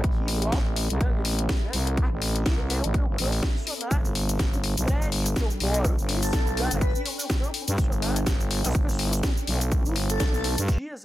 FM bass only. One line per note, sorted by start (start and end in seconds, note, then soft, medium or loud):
0.04 0.51 A1 medium
0.52 0.88 A1 medium
0.90 0.99 C2 loud
1.01 1.47 A1 medium
1.73 2.09 C2 loud
2.11 2.44 A1 medium
2.46 2.82 C2 loud
2.84 3.06 A1 loud
3.08 3.17 G1 medium
3.18 3.41 A1 medium
3.91 4.38 G1 medium
4.39 4.75 G1 loud
4.78 4.86 B1 medium
4.88 5.35 G1 medium
5.60 5.96 B1 loud
5.98 6.31 G1 medium
6.33 6.69 B1 medium
6.71 6.93 G1 loud
7.68 7.76 G2 medium
7.78 8.25 G1 medium
8.26 8.62 G1 medium
8.65 8.73 B1 loud
8.75 9.22 G1 medium
9.47 9.83 B1 loud
9.85 10.18 G1 loud
10.20 10.56 B1 loud
10.58 10.79 G2 loud